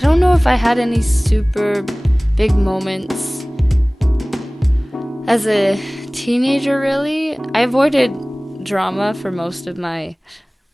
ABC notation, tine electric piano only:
X:1
M:4/4
L:1/8
Q:"Swing 16ths" 1/4=98
K:C#m
V:1 name="Tine electric piano"
[C,B,DEF]2 [C,B,DEF]2 z [C,B,DEF]2 z | [C,B,DEF]2 [C,B,DEF]2 z [C,B,DEF]3 | [C,B,DEF]2 [C,B,DEF]2 z [C,B,DEF]2 z | [C,B,DEF]2 [C,B,DEF]2 z [C,B,DEF]3 |]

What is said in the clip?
don't know if I had any super big moments as a teenager. Really, I avoided drama for most of my